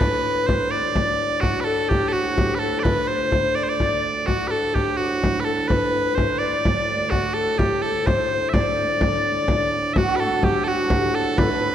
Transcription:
Already playing: harmonium D2 A2
0.00 bagpipes B4, recorder B4, frame drum
0.47 bagpipes C5, frame drum
0.71 bagpipes D5, recorder D5, frame drum
0.96 frame drum
1.41 bagpipes F#4, recorder F#4, frame drum
1.61 bagpipes A4 B4
1.67 recorder A4
1.89 bagpipes G4, recorder G4, frame drum
2.08 bagpipes A4
2.13 bagpipes F#4, recorder F#4, frame drum
2.36 recorder G4, frame drum
2.55 bagpipes B4
2.59 bagpipes A4, recorder A4
2.80 bagpipes B4 D5
2.85 recorder B4, frame drum
3.08 bagpipes C5, recorder C5, frame drum
3.32 frame drum
3.55 bagpipes D5, recorder D5
3.63 bagpipes C5
3.69 recorder D5, bagpipes D5
3.80 frame drum
4.04 frame drum
4.26 harmonium D2 A2, bagpipes F#4, recorder F#4, frame drum
4.48 bagpipes A4 B4, recorder A4
4.74 recorder G4, bagpipes G4, frame drum
4.97 bagpipes F#4, recorder F#4, frame drum
5.24 frame drum
5.40 bagpipes B4
5.45 bagpipes A4, recorder A4
5.68 bagpipes B4, recorder C5, frame drum
5.73 recorder B4
6.15 bagpipes C5, frame drum
6.39 bagpipes D5, recorder D5, frame drum
6.65 frame drum
7.10 bagpipes F#4, recorder F#4, frame drum
7.34 bagpipes A4, recorder A4
7.58 bagpipes G4, recorder G4, frame drum
7.82 bagpipes A4, recorder A4, frame drum
8.06 recorder C5, bagpipes C5, frame drum
8.49 bagpipes E5
8.53 bagpipes D5, recorder D5, frame drum
9.01 frame drum
9.48 frame drum
9.93 harmonium D2 A2, recorder F#4, hammered dulcimer F#4, bagpipes F#4 E5, frame drum
10.03 hammered dulcimer F#4
10.08 hammered dulcimer F#4
10.16 hammered dulcimer A4, bagpipes A4 B4
10.43 hammered dulcimer G4, recorder G4, bagpipes G4, frame drum
10.64 hammered dulcimer F#4, recorder F#4, bagpipes A4, frame drum
10.68 bagpipes F#4
10.90 recorder G4, frame drum
11.13 recorder A4, bagpipes A4, hammered dulcimer A4
11.36 recorder B4, hammered dulcimer B4, bagpipes B4, frame drum
11.43 recorder A4
11.50 recorder B4
11.61 hammered dulcimer B4

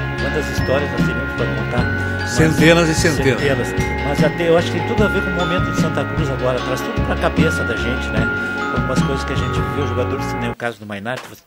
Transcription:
Already playing: tine electric piano G#3 C#4 F4 G#4, clean electric guitar G#3 C#4, ambient pad F4 C#5 G#5, glockenspiel G#6
0.00 clean electric guitar F4
0.17 fingered electric bass C#2, glockenspiel G#6, ride
0.38 clean electric guitar C#4, ride
0.58 fingered electric bass F2, clean electric guitar F4, glockenspiel A#6, kick, ride
0.78 clean electric guitar C#4, ride
0.97 fingered electric bass C#2, clean electric guitar F4, glockenspiel F6, snare, ride
1.19 clean electric guitar C#4
1.37 fingered electric bass C2, tine electric piano G#3 C#4 F4 A#4, clean electric guitar G#3, ride
1.57 clean electric guitar F4, ride
1.76 fingered electric bass F#1, clean electric guitar F#3, tine electric piano A#3 C#4 F#4, ambient pad F#4 A#4 G#5, kick, ride
1.81 tine electric piano G#4, glockenspiel F#6
1.98 clean electric guitar C#4, ride
2.19 clean electric guitar G#4, glockenspiel G#6, ride
2.38 fingered electric bass F1, clean electric guitar C#4, kick, ride
2.57 fingered electric bass C#2, clean electric guitar G#4, snare, ride
2.61 glockenspiel A#6
2.80 clean electric guitar C#4
2.97 fingered electric bass G#1, clean electric guitar A#3, glockenspiel A#6, kick, ride
3.18 clean electric guitar G#4, kick, ride
3.37 fingered electric bass A#1, clean electric guitar F#3, glockenspiel A#6, ride
3.59 clean electric guitar C#4
3.77 fingered electric bass C#2, clean electric guitar G#4, glockenspiel C7, kick, ride
3.98 clean electric guitar C#4, ride
4.17 fingered electric bass A#1, clean electric guitar G#4, glockenspiel A#6, snare, ride
4.39 clean electric guitar C#4
4.58 fingered electric bass G#1, clean electric guitar A#3, ride
4.78 clean electric guitar G#4, ride
4.96 fingered electric bass C#2, tine electric piano G#3 C#4 F4, ambient pad F4 C#5, kick, ride
5.01 tine electric piano G#4, glockenspiel F6
5.17 clean electric guitar G#3, ride
5.39 clean electric guitar C#4, glockenspiel D#6, ride
5.58 fingered electric bass A#1, clean electric guitar G#3, kick, ride
5.77 fingered electric bass G#1, clean electric guitar C#4, snare, ride
5.99 clean electric guitar G#3
6.17 fingered electric bass C2, clean electric guitar F3, kick, ride
6.39 clean electric guitar C#4, ride
6.57 glockenspiel C#6, ride
6.78 clean electric guitar G#3, ride
6.96 fingered electric bass C#2, clean electric guitar C#4, kick, ride
7.17 clean electric guitar G#3, ride
7.36 fingered electric bass F2, clean electric guitar C#4, snare, ride
7.42 glockenspiel F6
7.56 clean electric guitar G#3, ride
7.77 fingered electric bass C#2, clean electric guitar F3, ride
7.96 clean electric guitar C#4, ride
8.16 fingered electric bass F#1, clean electric guitar F#3, tine electric piano A#3 C#4 F#4, ambient pad F#4 A#4, kick, ride
8.21 tine electric piano G#4, glockenspiel F6
8.37 clean electric guitar C#4, ride
8.57 clean electric guitar G#4, ride
8.61 glockenspiel D#6
8.76 fingered electric bass A#1, clean electric guitar C#4, kick, snare, ride
8.96 fingered electric bass C#2, clean electric guitar G#4, snare, ride
9.02 glockenspiel C#6
9.17 clean electric guitar C#4, ride
9.36 fingered electric bass F1, clean electric guitar A#3, kick, ride
9.42 glockenspiel D#6
9.57 clean electric guitar G#4, kick, ride
9.77 fingered electric bass F#1, clean electric guitar F#3
9.81 glockenspiel C#6
9.98 clean electric guitar C#4
10.18 fingered electric bass A#1, clean electric guitar G#4
10.38 clean electric guitar C#4

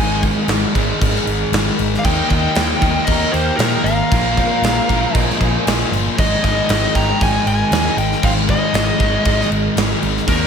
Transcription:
Already playing: picked electric bass G#1, distorted electric guitar G#2 D#3, tonewheel organ G#3 D#4 A#4, lead electric guitar D#5 G#5
0.00 distorted electric guitar G#3
0.23 kick, crash
0.48 picked electric bass G#1, snare, crash
0.75 picked electric bass G#1, distorted electric guitar G#2 D#3 G#3, kick, crash
1.01 picked electric bass G#1, kick, crash
1.16 snare
1.26 picked electric bass G#1, crash
1.52 picked electric bass G#1, distorted electric guitar G#2 D#3, snare, crash
1.57 distorted electric guitar G#3
1.79 picked electric bass G#1, crash
1.94 lead electric guitar D5, snare
1.99 lead electric guitar F5
2.04 picked electric bass D#2, distorted electric guitar D#3 A#3 D#4, lead electric guitar D#5 G5, tonewheel organ F5, kick, crash
2.30 picked electric bass D#2, lead electric guitar D#5 G5, kick, crash
2.55 picked electric bass D#2, snare, crash
2.81 picked electric bass D#2, distorted electric guitar A#3 D#4, kick, crash
2.85 distorted electric guitar D#3
3.05 picked electric bass D#2, lead electric guitar A#4 D#5, kick, crash
3.32 picked electric bass D#2, lead electric guitar G4 C5, crash
3.57 picked electric bass A#2, distorted electric guitar D#3, lead electric guitar D#4 A#4, snare, crash
3.62 distorted electric guitar A#3 D#4
3.83 picked electric bass G#1, lead electric guitar A#4 F5, crash
4.11 picked electric bass A#1, distorted electric guitar A#2 F3 A#3, tonewheel organ A#3 F4 C5, kick, crash
4.37 kick, crash
4.62 picked electric bass A#1, snare, crash
4.88 picked electric bass A#1, distorted electric guitar A#2 F3 A#3, kick, crash
5.14 picked electric bass A#1, lead electric guitar G#4 D#5, kick, crash
5.30 snare
5.40 picked electric bass A#1, kick, crash
5.66 picked electric bass A#1, distorted electric guitar A#2 F3 A#3, snare, crash
5.92 picked electric bass G1, crash
6.17 picked electric bass G#1, distorted electric guitar G#2 D#3 G#3, tonewheel organ G#3 D#4 A#4, lead electric guitar G#4 D#5, kick, crash
6.43 picked electric bass G#1, lead electric guitar G#4 D#5, kick, crash
6.69 picked electric bass G#1, snare, crash
6.95 picked electric bass G#1, distorted electric guitar G#2 D#3 G#3, lead electric guitar G5 A#5, kick, crash
7.19 picked electric bass G#1, lead electric guitar D#5 G#5, kick, crash
7.46 picked electric bass G#1, lead electric guitar D#5 G#5, crash
7.71 picked electric bass D#2, distorted electric guitar G#2 D#3 G#3, snare, crash
7.97 picked electric bass G#1, lead electric guitar D#5 G5, crash
8.12 snare
8.22 picked electric bass G#1, distorted electric guitar G#2 D#3 G#3, lead electric guitar C5 F5, kick, crash
8.49 lead electric guitar G#4 D#5, kick, crash
8.73 picked electric bass G#1, snare, crash
8.99 picked electric bass G#1, distorted electric guitar G#2 D#3 G#3, kick, crash
9.25 picked electric bass G#1, kick, crash
9.41 snare
9.51 picked electric bass G#1, crash
9.76 picked electric bass G#1, distorted electric guitar G#2 D#3 G#3, snare, crash
10.03 picked electric bass G#1, crash
10.17 snare
10.27 picked electric bass D#2, distorted electric guitar D#3 A#3 D#4, lead electric guitar D#4 A#4, tonewheel organ F5, kick, crash

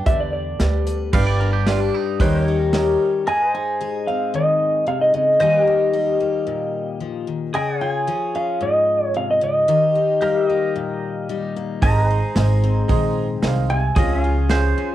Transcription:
Already playing: steel-string acoustic guitar B3 D4 B4, pedal steel guitar B4 D5 G5
0.06 upright bass E2, steel-string acoustic guitar D3, upright piano G4 B4 D5, pedal steel guitar E5, kick, closed hi-hat
0.20 pedal steel guitar D5
0.33 pedal steel guitar D5
0.59 upright bass D2, steel-string acoustic guitar G3, upright piano G4 B4 D5, snare, closed hi-hat
0.87 steel-string acoustic guitar B4, closed hi-hat
1.13 upright bass G1, steel-string acoustic guitar G2 B4, upright piano D4 G4 B4 D5, pedal steel guitar B4 D5 G5, clean electric guitar F5, kick, crash
1.27 clean electric guitar D5
1.40 steel-string acoustic guitar D4, clean electric guitar A#4
1.53 clean electric guitar G4
1.66 steel-string acoustic guitar G3 B4, upright piano D4 G4 B4 D5, clean electric guitar F4, snare, open hi-hat
1.80 clean electric guitar D4
1.95 clean electric guitar D#4
2.20 upright bass D#2, steel-string acoustic guitar D#3 G3 C#4 D#4, upright piano D#4 G4 A#4 C#5, pedal steel guitar B4 C5 G5, kick, open hi-hat
2.24 steel-string acoustic guitar G4
2.41 pedal steel guitar A#4 C#5
2.48 steel-string acoustic guitar D#4
2.73 steel-string acoustic guitar G3 G4, upright piano D#4 G4 A#4 C#5, snare, open hi-hat
3.27 steel-string acoustic guitar G#2 G#4, pedal steel guitar A#4 D#5 G#5
3.52 steel-string acoustic guitar D#4, pedal steel guitar C5 G#5
3.81 steel-string acoustic guitar G#3 G#4
4.07 steel-string acoustic guitar C4, pedal steel guitar F5
4.34 steel-string acoustic guitar D#3, pedal steel guitar D#5
4.86 steel-string acoustic guitar C3, pedal steel guitar F5
5.01 pedal steel guitar D#5
5.14 steel-string acoustic guitar C#3, pedal steel guitar D#5
5.40 steel-string acoustic guitar D#3 G3 A#3 D#4 G4, pedal steel guitar C5 D#5 G#5
5.62 pedal steel guitar A#4 G5
5.67 steel-string acoustic guitar D#4
5.93 steel-string acoustic guitar G3 G4
6.20 steel-string acoustic guitar A#3
6.47 steel-string acoustic guitar A#2
7.00 steel-string acoustic guitar F3
7.27 steel-string acoustic guitar D#3
7.54 steel-string acoustic guitar C#3 G#4, pedal steel guitar G#4 D#5 G5 G#5
7.80 steel-string acoustic guitar F4, pedal steel guitar C#5 F5 G#5
8.07 steel-string acoustic guitar F3 G#4
8.35 steel-string acoustic guitar C#4, pedal steel guitar F5
8.61 steel-string acoustic guitar G#2, pedal steel guitar D#5
9.06 pedal steel guitar C#5
9.14 steel-string acoustic guitar C3, pedal steel guitar F5
9.31 pedal steel guitar D#5
9.41 steel-string acoustic guitar C#3, pedal steel guitar D#5
9.68 steel-string acoustic guitar D#3 G4
9.95 steel-string acoustic guitar D#4
10.21 steel-string acoustic guitar G3 G4, pedal steel guitar G4 A#4 F5
10.49 steel-string acoustic guitar A#3, pedal steel guitar D#5
10.76 steel-string acoustic guitar A#2
11.29 steel-string acoustic guitar G3 D#4
11.56 steel-string acoustic guitar A#3
11.81 upright bass G#1, steel-string acoustic guitar G#2 G#4, upright piano D#4 G#4 C5 D#5, pedal steel guitar G4 A#4 D#5 A#5, kick, open hi-hat
12.03 pedal steel guitar G#4
12.09 steel-string acoustic guitar D#4, pedal steel guitar C5
12.35 upright bass G#1, steel-string acoustic guitar G#3 G#4, upright piano D#4 G#4 C5 D#5, snare, open hi-hat
12.64 steel-string acoustic guitar C4
12.88 upright bass A#1, steel-string acoustic guitar D#3, upright piano D#4 G#4 C5 D#5, kick, open hi-hat
13.42 upright bass C2, steel-string acoustic guitar A#2, upright piano D#4 G#4 C5 F5, snare, open hi-hat
13.70 steel-string acoustic guitar C3, pedal steel guitar G#5
13.95 upright bass C#2, steel-string acoustic guitar C#3 F3 C#4 F4, pedal steel guitar C4 G#4 D#5, upright piano F4 G#4 C#5 F5, kick, open hi-hat
13.99 steel-string acoustic guitar G#4
14.18 pedal steel guitar C#4
14.24 steel-string acoustic guitar F4, pedal steel guitar F5
14.49 steel-string acoustic guitar F3 G#4, upright piano C#4 F4 G#4 F5, clean electric guitar C5, snare, open hi-hat
14.78 steel-string acoustic guitar C#4

